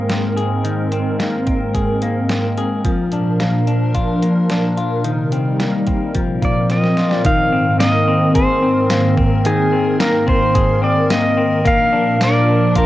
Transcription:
Already playing: analog synth pad G#2 G#3 C4 A#4, clean electric guitar D#3 A#3 G#4
0.09 clean electric guitar C4, snare, closed hi-hat
0.36 clean electric guitar G#4, closed hi-hat
0.64 clean electric guitar D#3, closed hi-hat
0.92 clean electric guitar C4, closed hi-hat
1.19 clean electric guitar A#3, snare, closed hi-hat
1.46 clean electric guitar C4, kick, closed hi-hat
1.74 clean electric guitar G#4, kick, closed hi-hat
2.02 clean electric guitar A#3, closed hi-hat
2.29 clean electric guitar C4, snare, closed hi-hat
2.58 clean electric guitar G#4, closed hi-hat
2.84 analog synth pad A#2 F3 D4 A#4, clean electric guitar F3, kick, closed hi-hat
3.12 clean electric guitar D4, closed hi-hat
3.40 clean electric guitar A#3, snare, closed hi-hat
3.67 clean electric guitar D4, closed hi-hat
3.95 clean electric guitar F4, kick, closed hi-hat
4.22 clean electric guitar A#3, closed hi-hat
4.50 clean electric guitar D4, snare, closed hi-hat
4.77 clean electric guitar F4, closed hi-hat
5.04 analog synth pad C3 G3 D#4, clean electric guitar D#3, closed hi-hat
5.32 clean electric guitar C4, closed hi-hat
5.59 clean electric guitar A#3, snare, closed hi-hat
5.87 clean electric guitar C4, kick, closed hi-hat
6.14 analog synth pad A#2 F3 C4 A#4, clean electric guitar F3, kick, closed hi-hat
6.42 clean electric guitar A#3, pedal steel guitar D5, kick, closed hi-hat
6.70 clean electric guitar C4, pedal steel guitar D#5, snare, closed hi-hat
6.84 snare
6.97 clean electric guitar F4, snare, closed hi-hat
7.11 pedal steel guitar D5, snare
7.25 analog synth pad G#2 D#3 C4 A#4, clean electric guitar D#3, pedal steel guitar F5, kick, closed hi-hat
7.52 clean electric guitar C4
7.79 clean electric guitar A#3, pedal steel guitar D#5, snare, closed hi-hat, tambourine
8.08 clean electric guitar C4
8.35 clean electric guitar G#4, pedal steel guitar C5, kick, closed hi-hat
8.62 clean electric guitar C4
8.90 clean electric guitar A#3, snare, closed hi-hat, tambourine
9.17 clean electric guitar C4, kick
9.45 clean electric guitar D#3, pedal steel guitar G#4, closed hi-hat
9.72 clean electric guitar C4
9.99 clean electric guitar A#3, pedal steel guitar A#4, snare, closed hi-hat, tambourine
10.27 clean electric guitar C4, pedal steel guitar C5, kick
10.55 clean electric guitar G#4, kick, closed hi-hat
10.82 clean electric guitar C4, pedal steel guitar D5
11.10 clean electric guitar A#3, pedal steel guitar D#5, snare, closed hi-hat, tambourine
11.37 clean electric guitar C4
11.64 analog synth pad A#2 F3 D4, clean electric guitar A#3, pedal steel guitar F5, kick, closed hi-hat
11.93 clean electric guitar D4
12.21 clean electric guitar A#3, pedal steel guitar D5, snare, closed hi-hat, tambourine
12.48 clean electric guitar D4
12.76 clean electric guitar F4, pedal steel guitar A#4, kick, closed hi-hat

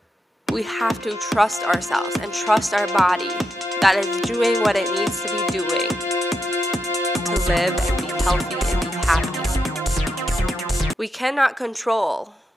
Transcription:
0.49 string section F4, kick, closed hi-hat
0.59 closed hi-hat
0.69 closed hi-hat
0.80 string section C5, closed hi-hat
0.90 kick, closed hi-hat
1.01 closed hi-hat
1.11 closed hi-hat
1.21 closed hi-hat
1.32 kick, closed hi-hat
1.42 closed hi-hat
1.49 string section F5
1.53 closed hi-hat
1.63 closed hi-hat
1.74 kick, closed hi-hat
1.84 closed hi-hat
1.94 closed hi-hat
2.05 closed hi-hat
2.15 kick, closed hi-hat
2.26 closed hi-hat
2.36 closed hi-hat
2.46 closed hi-hat
2.57 kick, closed hi-hat
2.67 closed hi-hat
2.78 closed hi-hat
2.88 closed hi-hat
2.99 kick, closed hi-hat
3.09 closed hi-hat
3.19 closed hi-hat
3.30 closed hi-hat
3.40 kick, closed hi-hat
3.51 closed hi-hat
3.61 closed hi-hat
3.71 closed hi-hat
3.82 kick, closed hi-hat
3.92 closed hi-hat
4.03 closed hi-hat
4.13 closed hi-hat
4.24 kick, closed hi-hat
4.34 closed hi-hat
4.44 closed hi-hat
4.55 closed hi-hat
4.65 kick, closed hi-hat
4.76 closed hi-hat
4.86 closed hi-hat
4.96 closed hi-hat
5.07 kick, closed hi-hat
5.17 closed hi-hat
5.28 closed hi-hat
5.38 closed hi-hat
5.49 kick, closed hi-hat
5.59 closed hi-hat
5.69 closed hi-hat
5.80 closed hi-hat
5.90 kick, closed hi-hat
6.01 closed hi-hat
6.11 closed hi-hat
6.21 closed hi-hat
6.32 kick, closed hi-hat
6.42 closed hi-hat
6.53 closed hi-hat
6.63 closed hi-hat
6.74 kick, closed hi-hat
6.84 closed hi-hat
6.94 closed hi-hat
7.05 closed hi-hat
7.15 synth arpeggio sound F3, kick, closed hi-hat
7.26 synth arpeggio sound F3, closed hi-hat
7.36 analog synth bass F1, open hi-hat
7.46 analog synth bass F1, synth arpeggio sound D#3, closed hi-hat
7.57 synth arpeggio sound F#3, kick, closed hi-hat
7.67 synth arpeggio sound C4, closed hi-hat
7.78 analog synth bass G#1, synth arpeggio sound F#3, open hi-hat
7.88 analog synth bass G#1, synth arpeggio sound C4, closed hi-hat
7.98 synth arpeggio sound D#3, kick, closed hi-hat
8.09 synth arpeggio sound F4, closed hi-hat
8.19 analog synth bass F1, open hi-hat
8.30 analog synth bass F1, synth arpeggio sound D#3, closed hi-hat
8.40 synth arpeggio sound F4, kick, closed hi-hat
8.51 synth arpeggio sound C4, closed hi-hat
8.61 analog synth bass F1, synth arpeggio sound F3, open hi-hat
8.71 analog synth bass F1, synth arpeggio sound F#3, closed hi-hat
8.82 synth arpeggio sound F3, kick, closed hi-hat
8.92 synth arpeggio sound F3, closed hi-hat
9.03 analog synth bass A#1, open hi-hat
9.13 analog synth bass A#1, synth arpeggio sound D#3, closed hi-hat
9.23 synth arpeggio sound F#3, kick, closed hi-hat
9.34 synth arpeggio sound C4, closed hi-hat
9.44 analog synth bass G#1, synth arpeggio sound F#3, open hi-hat
9.55 analog synth bass G#1, synth arpeggio sound C4, closed hi-hat
9.65 synth arpeggio sound D#3, kick, closed hi-hat
9.76 synth arpeggio sound F4, closed hi-hat
9.86 analog synth bass F1, open hi-hat
9.96 analog synth bass F1, synth arpeggio sound D#3, closed hi-hat
10.07 synth arpeggio sound F4, kick, closed hi-hat
10.17 synth arpeggio sound C4, closed hi-hat
10.28 analog synth bass D#1, synth arpeggio sound F3, open hi-hat
10.38 analog synth bass D#1, synth arpeggio sound F#3, closed hi-hat
10.48 synth arpeggio sound F3, kick, closed hi-hat
10.59 synth arpeggio sound F3, closed hi-hat
10.69 analog synth bass F1, open hi-hat
10.80 analog synth bass F1, synth arpeggio sound D#3, closed hi-hat
10.90 synth arpeggio sound F#3, kick, closed hi-hat

